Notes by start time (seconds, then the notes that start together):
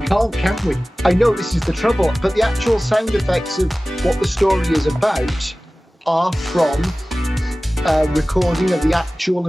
0.07 B1, kick, shaker
0.21 shaker
0.33 B1 B3 D4 F#4 A4, shaker
0.47 shaker
0.59 B2, kick, clap, shaker
0.72 B2, shaker
0.85 shaker
0.98 B1 B3 D4 F#4 A4, shaker
1.11 B2, kick, shaker
1.25 shaker
1.37 shaker
1.51 B1, shaker
1.63 kick, clap, shaker
1.77 B3 D4 F#4 A4, shaker
1.89 B1 B3 D4 G4 B4, shaker
2.03 shaker
2.15 kick, shaker
2.29 shaker
2.41 B1 B3 D4 G4 B4, open hi-hat, shaker
2.55 shaker
2.67 B2, kick, clap, shaker
2.81 B2, shaker
2.94 open hi-hat, shaker
3.07 B1 B3 D4 G4 D5, shaker
3.20 B2, kick, shaker
3.34 shaker
3.46 open hi-hat, shaker
3.60 B1, shaker
3.72 kick, clap, shaker
3.85 B3 D4 G4 B4, shaker
3.98 F#1, open hi-hat, shaker
4.12 shaker
4.24 B1, kick, closed hi-hat, shaker
4.38 clap, closed hi-hat, shaker
4.50 B1 B3 D4 G4 B4, open hi-hat, shaker
4.64 closed hi-hat, shaker
4.76 B2, kick, clap, closed hi-hat, shaker
4.90 B2, closed hi-hat, shaker
5.02 open hi-hat, shaker
5.16 B1 B3 D4 G4 A4, closed hi-hat, shaker
5.28 kick, snare
6.32 B1 B3 D4 F#4 A4, kick, closed hi-hat, crash, tambourine, shaker
6.47 clap, shaker
6.59 open hi-hat, tambourine, shaker
6.73 A1, shaker
6.85 kick, clap, closed hi-hat, tambourine, shaker
6.98 shaker
7.11 B1 B3 D4 F#4 A4, open hi-hat, tambourine, shaker
7.25 shaker
7.37 kick, closed hi-hat, shaker
7.51 shaker
7.63 A1, open hi-hat, tambourine, shaker
7.77 B3 D4 F#4 A4, shaker
7.89 kick, clap, closed hi-hat, tambourine, shaker
8.03 B1, shaker
8.15 E1, open hi-hat, tambourine, shaker
8.29 F#1, shaker
8.41 B1 B3 D4 F#4 A4, kick, closed hi-hat, tambourine, shaker
8.56 clap, shaker
8.68 open hi-hat, tambourine, shaker
8.81 A1, shaker
8.93 kick, clap, closed hi-hat, tambourine, shaker
9.07 shaker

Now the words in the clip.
We can't, can we? I know this is the trouble, but the actual sound effects of what the story is about are from a recording of the actual